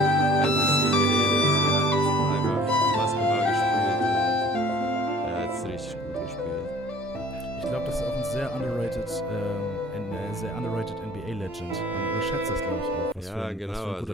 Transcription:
0.00 0.14 D3 medium
0.00 0.18 B3 medium
0.00 0.06 D4 medium
0.00 0.21 E4 medium
0.00 0.07 G4 medium
0.00 0.46 G5 medium
0.06 0.17 D4 medium
0.06 0.18 G4 medium
0.18 0.38 B3 medium
0.18 0.45 D4 medium
0.18 0.27 D5 medium
0.31 0.54 D4 soft
0.31 0.54 G4 medium
0.31 0.39 D5 medium
0.43 0.69 C4 medium
0.43 0.51 G4 medium
0.43 0.94 E6 loud
0.56 0.67 D4 medium
0.56 0.67 G4 medium
0.56 0.64 G5 medium
0.68 0.88 D3 medium
0.68 1.43 B3 medium
0.81 0.92 D4 soft
0.81 0.92 G4 medium
0.92 1.05 G2 medium
0.92 1.00 G4 medium
0.92 1.94 D6 medium
1.05 1.16 D4 medium
1.05 1.16 G4 medium
1.05 1.13 G5 medium
1.18 1.38 B3 medium
1.18 1.25 D5 medium
1.29 1.41 D4 soft
1.29 1.42 G4 medium
1.29 1.37 D5 medium
1.41 1.63 D3 medium
1.41 1.67 E4 medium
1.41 1.50 G4 medium
1.55 1.66 D4 medium
1.55 1.67 G4 medium
1.66 1.88 B3 medium
1.66 2.43 D4 medium
1.66 1.75 D5 medium
1.81 2.04 D4 medium
1.81 2.03 G4 soft
1.92 2.00 G4 medium
1.92 2.43 B5 medium
2.05 2.17 D4 soft
2.05 2.17 G4 soft
2.05 2.13 G5 medium
2.17 2.39 D3 medium
2.17 2.25 G5 soft
2.31 2.42 D4 soft
2.31 2.42 G4 medium
2.41 2.56 A2 medium
2.41 2.93 C4 medium
2.41 2.51 F4 medium
2.55 2.68 F4 soft
2.55 2.68 C5 medium
2.55 2.63 F5 medium
2.68 2.89 C4 medium
2.68 2.76 C5 medium
2.68 2.96 B5 medium
2.81 2.93 F4 soft
2.81 2.89 C5 medium
2.81 2.93 C5 soft
2.91 3.15 A3 medium
2.91 3.45 F4 medium
2.91 3.01 F4 medium
2.91 3.19 A5 medium
3.08 3.20 F4 soft
3.08 3.20 C5 soft
3.19 3.41 C4 soft
3.19 3.27 C5 soft
3.19 3.47 F5 medium
3.32 3.58 F4 soft
3.32 3.41 C5 soft
3.32 3.58 C5 soft
3.45 3.74 E4 medium
3.45 3.54 F4 medium
3.45 4.00 G5 medium
3.59 3.72 F4 soft
3.59 3.73 C5 soft
3.59 3.67 F5 medium
3.72 3.95 A3 soft
3.72 4.01 D4 medium
3.72 3.80 F5 soft
3.87 3.99 F4 soft
3.87 3.99 C5 soft
4.00 4.14 A2 medium
4.00 4.49 C4 medium
4.00 4.08 F4 medium
4.00 4.57 G5 medium
4.14 4.27 F4 soft
4.14 4.27 C5 soft
4.14 4.22 F5 medium
4.27 4.49 C4 soft
4.27 4.36 C5 soft
4.40 4.54 F4 soft
4.40 4.49 C5 soft
4.40 4.54 C5 soft
4.54 4.76 A3 soft
4.54 4.82 A3 medium
4.54 4.62 F4 medium
4.54 5.36 F5 medium
4.69 4.81 F4 soft
4.69 4.81 C5 soft
4.81 5.09 C4 medium
4.81 5.04 C4 soft
4.81 4.89 C5 soft
4.94 5.20 F4 soft
4.94 5.03 C5 soft
4.94 5.20 C5 soft
5.07 5.38 D4 medium
5.07 5.16 F4 medium
5.21 5.35 F4 soft
5.21 5.36 C5 soft
5.21 5.30 F5 soft
5.35 5.58 A3 soft
5.35 5.62 E4 medium
5.35 5.43 F5 soft
5.49 5.61 F4 soft
5.49 5.61 C5 soft
5.62 6.12 C2 soft
5.62 5.90 E3 soft
5.62 6.16 C5 soft
5.89 6.65 D3 soft
6.14 7.11 C4 soft
6.14 7.11 E4 soft
6.14 6.40 D5 soft
6.14 7.11 D5 soft
6.39 6.66 B4 soft
6.64 7.66 G3 soft
6.64 6.91 C5 soft
6.89 7.17 D5 soft
7.15 7.62 C2 soft
7.15 7.65 E5 soft
7.63 7.89 E3 soft
7.63 8.56 C4 soft
7.63 8.56 E4 soft
7.63 8.62 D5 soft
7.63 8.56 D5 soft
7.88 8.11 D3 soft
8.12 8.61 D3 soft
8.59 9.08 A1 soft
8.59 8.84 E3 medium
8.59 9.08 C5 soft
8.84 9.60 E3 soft
9.09 10.07 C4 soft
9.09 10.08 E4 soft
9.09 10.13 B4 soft
9.09 10.08 E5 soft
9.58 10.10 D3 soft
10.10 10.63 A1 soft
10.10 11.41 E3 soft
10.10 11.50 A4 soft
10.63 11.66 C4 soft
10.63 11.66 E4 soft
10.63 11.66 E5 soft
11.44 11.71 F4 medium
11.70 13.12 A1 soft
11.70 12.73 E4 medium
11.70 11.79 A4 soft
11.70 13.12 B4 soft
11.84 11.91 C5 soft
11.97 12.37 C4 soft
12.09 12.17 A4 medium
12.22 12.63 B4 soft
12.35 12.42 C5 soft
12.47 12.88 C4 soft
12.47 12.55 A4 medium
12.61 12.68 E5 soft
12.72 13.12 D4 medium
12.72 13.12 E4 soft
12.72 12.81 A5 soft
12.86 12.93 A4 medium
12.99 13.12 C4 soft
12.99 13.06 C5 soft

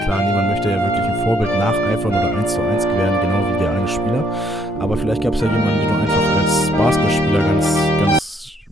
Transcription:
0.10 4.43 A#1 medium
0.10 0.77 A#2 medium
0.10 0.77 F3 medium
0.10 0.74 A#3 medium
0.10 0.74 D4 medium
0.10 0.73 F5 loud
0.76 1.41 A#2 medium
0.76 1.41 F3 medium
0.76 1.27 A#3 medium
0.76 1.27 D4 medium
0.76 1.40 F5 medium
1.43 2.07 A#2 medium
1.43 2.07 F3 medium
1.43 2.06 A#3 medium
1.43 2.06 D4 medium
1.43 2.06 D5 loud
2.10 5.24 A#2 medium
2.10 5.24 F3 medium
2.10 5.37 A#3 loud
2.10 5.37 D4 medium
2.10 2.31 F5 loud
2.33 2.41 D5 medium
2.43 4.70 D5 medium
4.75 5.43 D2 medium
5.41 8.19 D#2 loud
5.41 6.03 A#2 medium
5.41 6.03 G3 medium
5.41 6.03 A#3 medium
5.41 6.06 D#4 medium
5.41 6.03 A#4 loud
6.07 6.69 A#2 medium
6.07 6.69 G3 medium
6.07 6.68 A#3 medium
6.07 6.68 D#4 medium
6.07 6.68 A#4 loud
6.73 7.35 A#2 medium
6.73 7.35 G3 medium
6.73 7.35 A#3 medium
6.73 7.35 D#4 loud
6.73 7.39 G4 loud
7.38 8.03 A#2 loud
7.38 8.03 G3 loud
7.38 8.02 A#3 loud
7.38 8.02 D#4 loud
7.38 7.49 A#4 loud
7.62 7.67 G4 loud
7.73 8.05 G4 loud
8.06 8.19 A#2 medium
8.06 8.19 G3 loud
8.06 8.19 A#3 medium
8.06 8.19 D#4 medium
8.06 8.19 G5 loud

